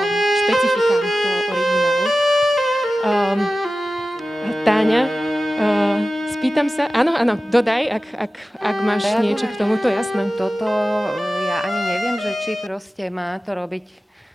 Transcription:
\new Staff \with { instrumentName = "Viola" } { \time 4/4 \key ees \major \tempo 4 = 57 << { aes'8 c''16 bes'16 aes'8 c''8 d''8 c''16 bes'16 aes'16 g'16 f'8 | ees'2.~ ees'8 r8 | \key g \phrygian g'8 bes'16 aes'16 g'8 bes'8 c''8 d''8 f''8 ees''8 | } \\ { r1 | ees4. r2 r8 | r1 | } >> }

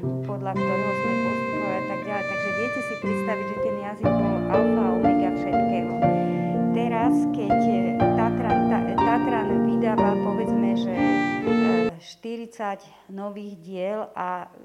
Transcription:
<<
  \new Staff \with { instrumentName = "Cello" } { \time 4/4 \key c \dorian \tempo 4 = 60 r8 c''4. d''4 c''8. r16 | \key bes \major r1 | r2. g'8 a'8 | }
  \new Staff \with { instrumentName = "Harp" } { \time 4/4 \key c \dorian r1 | \key bes \major r8 a'2 r4. | r4 g'2 r8 a'8 | }
  \new Staff \with { instrumentName = "Upright piano" } { \time 4/4 \key c \dorian << { r2. r8 c''8 | \key bes \major d''8 d''8 f''8 f''8 f''4. f''8 | g''8 g''8 bes''4 bes''4. r8 | } \\ { r1 | f'2 d''2 | d''2 d''2 | } >> }
  \new Staff \with { instrumentName = "Upright piano" } { \time 4/4 \key c \dorian c8 g8 bes8 ees'4. g4 | \key bes \major <bes,, bes,>8 bes8 d'8 bes8 f8 bes8 d'8 bes8 | <bes,, bes,>8 bes8 d'8 bes8 g8 bes8 d'8 bes8 | }
>>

